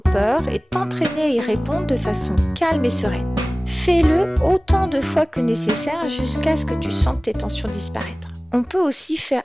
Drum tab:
HH |x-x-x-x-x-x-x-|x-x-x-x-x-x-x-|x-x-x-x-x-x-x-|x-x-x-x-x-x---|
SD |----o-o-o-----|------o---o---|------o-------|----o-o-----o-|
FT |--------------|--------------|--------------|-------------o|
BD |o-------------|o---------o-o-|o-------------|o---------o---|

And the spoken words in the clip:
peur et t'entraîner à y répondre de façon calme et sereine. Fais-le autant de fois que nécessaire jusqu'à ce que tu sentes tes tensions disparaître. On peut aussi faire